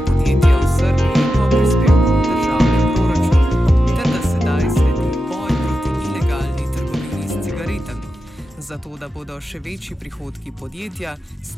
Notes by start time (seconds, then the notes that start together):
Already playing: G#3 D#4 F4 A#4 G5
0.06 F1, muted clean electric guitar stroke, closed hi-hat
0.25 C2, muted clean electric guitar stroke, closed hi-hat, cabasa
0.42 D#4 F4 G4 G#4 A#4, kick, closed hi-hat, cabasa
0.62 F1, closed hi-hat, cabasa
0.78 C4, muted clean electric guitar stroke, closed hi-hat
0.97 D#4 G4 G#4 A#4, closed hi-hat, cabasa
1.15 snare, closed hi-hat, cabasa
1.34 C2, muted clean electric guitar stroke, closed hi-hat, cabasa
1.51 A#3 C4 C#4 F4 G#4 A#4 C5, closed hi-hat
1.70 A#1, closed hi-hat, cabasa
1.86 A#1 A#3 D#4 F4 G#4 C5, kick, closed hi-hat, cabasa
2.07 G#1, cabasa
2.24 closed hi-hat
2.43 muted fingered electric bass stroke, closed hi-hat, cabasa
2.60 A#1, snare, closed hi-hat, cabasa
2.79 closed hi-hat, cabasa
2.96 A#1, muted clean electric guitar stroke, closed hi-hat
3.14 F2, muted clean electric guitar stroke, closed hi-hat, cabasa
3.31 C4 C#4 F4 G#4 A#4, kick, closed hi-hat, cabasa
3.51 A#1, closed hi-hat, cabasa
3.67 C4, muted clean electric guitar stroke, kick, closed hi-hat
3.86 C4 C#4 G#4 C#5, closed hi-hat, cabasa
4.05 snare, closed hi-hat, cabasa
4.23 F2, muted clean electric guitar stroke, closed hi-hat, cabasa
4.40 A#3 F4 G#4 C6, closed hi-hat
4.60 G#1, closed hi-hat, cabasa
4.75 C2 A#3 C4 D#4 F4 G4 A#4 C5, kick, closed hi-hat, cabasa
4.96 A#1, cabasa
5.13 closed hi-hat
5.32 closed hi-hat, cabasa
5.49 C2, snare, closed hi-hat, cabasa
5.68 closed hi-hat, cabasa
5.85 C2, closed hi-hat
6.03 G2, muted clean electric guitar stroke, closed hi-hat, cabasa
6.21 C4 F4 G4 A#4, muted fingered electric bass stroke, kick, closed hi-hat, cabasa
6.40 C2, closed hi-hat, cabasa
6.57 C4, muted clean electric guitar stroke, closed hi-hat
6.76 C4 F4 G4 C5, closed hi-hat, cabasa
6.94 snare, closed hi-hat, cabasa
7.12 G2, muted clean electric guitar stroke, closed hi-hat, cabasa
7.29 G#3 C#4 D#4 F4 C5, closed hi-hat
7.49 C#2, closed hi-hat, cabasa
7.64 C#2 C#3 G#3 D#4 F4 C5, kick, closed hi-hat, cabasa
7.85 G#1, closed hi-hat, cabasa
8.02 closed hi-hat
8.21 muted fingered electric bass stroke, closed hi-hat, cabasa
8.38 C#2 C4, snare, closed hi-hat, cabasa
8.58 closed hi-hat, cabasa
8.74 C#2 F4, closed hi-hat
8.92 G#2, muted clean electric guitar stroke, closed hi-hat, cabasa
9.09 C#4 D#4 F4 C5, kick, closed hi-hat, cabasa
9.30 C#2, snare, closed hi-hat, cabasa
9.47 kick, closed hi-hat
9.65 C#4 D#4 F4 C5, closed hi-hat, cabasa
9.83 snare, closed hi-hat, cabasa
10.01 C#2, muted clean electric guitar stroke, closed hi-hat, cabasa
10.18 G#3 C#4 D#4 F4 C5, kick, closed hi-hat
10.38 closed hi-hat, cabasa